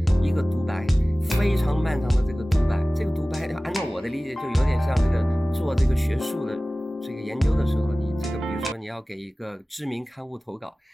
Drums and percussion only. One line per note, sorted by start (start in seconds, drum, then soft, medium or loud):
0.07 kick medium
0.07 closed hi-hat soft
0.89 kick medium
0.89 closed hi-hat medium
1.30 finger snap medium
1.30 closed hi-hat medium
2.10 kick medium
2.10 closed hi-hat medium
2.52 kick medium
2.52 closed hi-hat soft
3.34 closed hi-hat medium
3.75 finger snap loud
3.75 closed hi-hat medium
4.55 kick medium
4.55 closed hi-hat medium
4.97 kick medium
4.97 closed hi-hat medium
5.78 kick medium
5.78 closed hi-hat medium
7.41 kick medium
7.41 closed hi-hat soft
8.24 closed hi-hat medium
8.65 finger snap medium
8.65 closed hi-hat medium